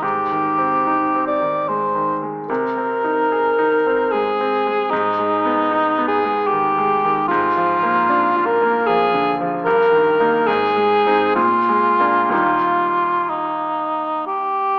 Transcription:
0.02 2.45 G#2 soft
0.02 1.26 G4 medium
0.32 0.76 D#3 soft
0.58 1.03 C4 soft
0.87 1.31 D#4 soft
1.15 1.58 C4 soft
1.27 1.70 D5 medium
1.42 1.84 D#3 soft
1.68 2.12 G#3 soft
1.68 2.22 C5 medium
1.95 2.38 D#3 soft
2.22 2.49 G#3 soft
2.49 4.88 C3 soft
2.49 4.13 A#4 medium
2.77 3.21 C4 soft
3.04 3.48 D#4 soft
3.32 3.75 G#4 soft
3.59 4.01 D#4 soft
3.87 4.29 C4 soft
4.12 4.55 G#3 soft
4.12 4.92 G#4 medium
4.41 4.82 C4 soft
4.67 4.92 G#3 soft
4.90 7.25 G#2 soft
4.90 6.07 D#4 medium
5.19 5.60 G#3 soft
5.45 5.86 B3 soft
5.71 6.12 D#4 soft
5.98 6.39 B3 soft
6.08 6.49 G#4 medium
6.25 6.66 G#3 soft
6.47 7.27 G4 medium
6.52 6.93 D#3 soft
6.78 7.19 G#3 soft
7.04 7.30 D#3 soft
7.28 9.63 G#2 medium
7.28 8.47 F4 medium
7.57 7.98 F3 soft
7.83 8.24 A#3 soft
8.09 8.50 D4 soft
8.36 8.77 F4 soft
8.46 8.88 A#4 medium
8.62 9.03 A#3 soft
8.86 9.30 F3 soft
8.86 9.39 G#4 medium
9.14 9.55 D3 soft
9.41 9.66 F3 soft
9.65 10.45 G2 medium
9.65 10.48 A#4 medium
9.92 10.36 D#3 soft
10.20 10.45 A#3 soft
10.20 10.45 D#4 soft
10.47 11.34 G#2 soft
10.47 11.35 G#4 medium
10.76 11.24 G#3 soft
11.06 11.33 C4 soft
11.06 11.34 D#4 soft
11.35 12.29 A#2 soft
11.35 12.29 F4 medium
11.69 12.19 G#3 soft
12.00 12.29 A#3 soft
12.00 12.29 D4 soft
12.29 14.79 D#2 soft
12.29 14.79 G3 soft
12.29 14.79 A#3 soft
12.29 14.79 D#4 soft
12.29 13.31 F4 medium
13.30 14.27 D#4 soft
14.27 14.79 G4 medium

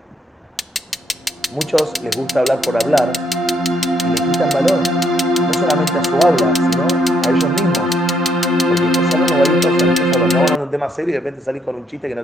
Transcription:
0.59 10.55 F3 medium
0.59 10.55 C4 medium
0.59 10.55 F4 medium
0.59 6.02 F5 medium
0.59 closed hi-hat medium
0.76 closed hi-hat medium
0.93 closed hi-hat medium
1.10 closed hi-hat medium
1.27 closed hi-hat medium
1.44 closed hi-hat medium
1.61 closed hi-hat medium
1.78 closed hi-hat medium
1.95 closed hi-hat medium
2.12 closed hi-hat medium
2.29 closed hi-hat medium
2.46 closed hi-hat medium
2.63 closed hi-hat medium
2.80 closed hi-hat medium
2.98 closed hi-hat medium
3.15 closed hi-hat medium
3.32 closed hi-hat medium
3.49 closed hi-hat medium
3.66 closed hi-hat medium
3.83 closed hi-hat medium
4.00 closed hi-hat medium
4.17 closed hi-hat medium
4.34 closed hi-hat medium
4.51 closed hi-hat medium
4.68 closed hi-hat medium
4.85 closed hi-hat medium
5.02 closed hi-hat medium
5.19 closed hi-hat medium
5.36 closed hi-hat medium
5.53 closed hi-hat medium
5.70 closed hi-hat medium
5.87 closed hi-hat medium
6.04 10.55 C5 medium
6.04 closed hi-hat medium
6.21 closed hi-hat medium
6.38 closed hi-hat medium
6.55 closed hi-hat medium
6.72 closed hi-hat medium
6.89 closed hi-hat medium
7.07 closed hi-hat medium
7.24 closed hi-hat medium
7.41 closed hi-hat medium
7.58 closed hi-hat medium
7.75 closed hi-hat medium
7.92 closed hi-hat medium
8.09 closed hi-hat medium
8.26 closed hi-hat medium
8.43 closed hi-hat medium
8.60 closed hi-hat medium
8.77 closed hi-hat medium
8.94 closed hi-hat medium
9.11 closed hi-hat medium
9.28 closed hi-hat loud
9.45 closed hi-hat medium
9.62 closed hi-hat medium
9.79 closed hi-hat medium
9.96 closed hi-hat medium
10.13 closed hi-hat medium
10.30 closed hi-hat medium
10.48 closed hi-hat medium

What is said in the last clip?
Muchos les gusta hablar por hablar y le quitan valor, no solamente a su habla, sino a ellos mismos. Porque estás hablando cualquier cosa, ¿qué estás hablando? Estamos hablando de un tema serio y de repente salís con un chiste que no